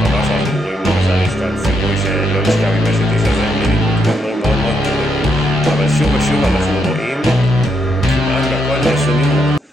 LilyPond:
<<
  \new Staff \with { instrumentName = "Synth drone" } { \time 4/4 \key fis \dorian \tempo 4 = 75 <cis dis' gis'>1~ | <cis dis' gis'>1 | <fis gis' cis''>1 | }
  \new Staff \with { instrumentName = "Distorted electric guitar" } { \clef bass \time 4/4 \key fis \dorian cis,8 r8 fis,8 cis,8 g,4 a,4 | cis,8 a,8 r8 cis,4 d,4 cis,8 | fis,8 r8 b,8 fis,8 bis,4 d4 | }
  \new Staff \with { instrumentName = "Distorted electric guitar" } { \clef bass \time 4/4 \key fis \dorian cis,8 r8 fis,8 cis,8 g,4 a,4 | cis,8 a,8 r8 cis,4 d,4 cis,8 | fis,8 r8 b,8 fis,8 bis,4 d4 | }
  \new Staff \with { instrumentName = "Fingered electric bass" } { \clef bass \time 4/4 \key fis \dorian cis,,8 r8 fis,,8 cis,,8 g,,4 a,,4 | cis,,8 a,,8 r8 cis,,4 d,,4 cis,,8 | fis,,8 r8 b,,8 fis,,8 bis,,4 d,4 | }
  \new DrumStaff \with { instrumentName = "Drums" } \drummode { \time 4/4 <bd cymr>8 cymr8 <cymr sn>8 cymr8 <bd cymr>8 cymr8 <cymr sn>8 cymr8 | <bd cymr>8 <bd cymr>8 <cymr sn>8 <bd cymr>8 cymr8 <bd cymr>8 <cymr sn>8 <bd cymr>8 | <bd cymr>8 cymr8 <cymr sn>8 cymr8 <bd cymr>8 cymr8 <cymr sn>8 cymr8 | }
>>